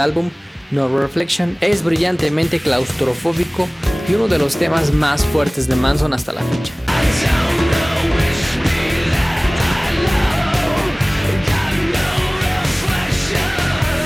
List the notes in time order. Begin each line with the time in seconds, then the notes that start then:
1.74 closed hi-hat
2.27 closed hi-hat
2.80 closed hi-hat
3.33 closed hi-hat
3.86 D#2 G#3 F4 F#4 C#5, kick, closed hi-hat
4.13 closed hi-hat
4.28 D#2
4.40 D#3, snare, clap, closed hi-hat
4.54 D#3 G#3 F4 F#4 C#5
4.66 closed hi-hat
4.81 D#2
4.93 kick, closed hi-hat
5.19 D#2 G#3 F4 F#4 G#4, kick, closed hi-hat
5.46 snare, clap, closed hi-hat
5.61 C#2
5.72 C#2 G#3 F4 F#4 D#5, open hi-hat
5.87 C2, kick
5.99 B1, kick, closed hi-hat
6.25 closed hi-hat
6.40 B2 A3 D4 E4 C#5
6.52 snare, clap, closed hi-hat
6.78 B1, closed hi-hat
6.93 A3 D4 E4 C#5
7.05 kick, closed hi-hat
7.31 C#2, kick, closed hi-hat
7.47 closed hi-hat
7.58 D2 A3 D4 E4 C#5, snare, clap, closed hi-hat
7.85 E2, open hi-hat
8.11 D#2 G#3 F4 F#4 C#5, kick, closed hi-hat
8.26 closed hi-hat
8.37 closed hi-hat
8.52 D#2
8.64 D#3, snare, clap, closed hi-hat
8.79 D#3 G#3 F4 F#4 C#5
8.90 closed hi-hat
9.06 D#2
9.17 kick, closed hi-hat
9.44 D#2 G#3 F4 F#4 D#5, kick, closed hi-hat
9.59 closed hi-hat
9.71 snare, clap, closed hi-hat
9.85 C#2
9.96 C#2 G#3 F4 F#4 C#5, open hi-hat
10.12 C2, kick
10.23 B1, kick, closed hi-hat
10.38 closed hi-hat
10.50 closed hi-hat
10.64 B2 A3 D4 E4 C#5
10.77 snare, clap, closed hi-hat
11.02 B1 C#6, closed hi-hat
11.17 A3 D4 E4 D5
11.29 A5, kick, closed hi-hat
11.56 C#2 F#5, kick, closed hi-hat
11.71 closed hi-hat
11.83 D2 A3 D4 E4 C#5 F#5, snare, clap, closed hi-hat
12.09 C2, kick, open hi-hat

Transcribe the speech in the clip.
álbum, No Reflection, es brillantemente claustrofóbico y uno de los temas más fuertes de Manson hasta la fecha.